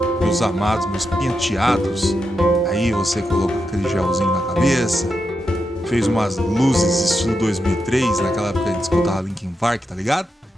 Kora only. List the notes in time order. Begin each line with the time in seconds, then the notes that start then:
Already playing: C3 C4 F4 G4
0.22 F3
0.58 F5
0.76 F4
1.12 F4
1.30 D5
1.67 G2
1.84 G4
2.02 G3
2.38 F3 C5
2.75 F5
2.93 F4
3.30 F4
3.48 G4
3.84 C3
4.02 C4
4.20 C4
4.56 F3
4.74 G4
4.93 A#4
5.10 A4
5.29 G4
5.47 A4
5.84 G4
6.02 G2
6.38 A#3
6.56 A4
6.74 F3
6.92 G4
7.10 A#4
7.28 A4
7.46 G4
7.64 A4
8.02 C4
8.19 C3
8.55 E4
8.92 F3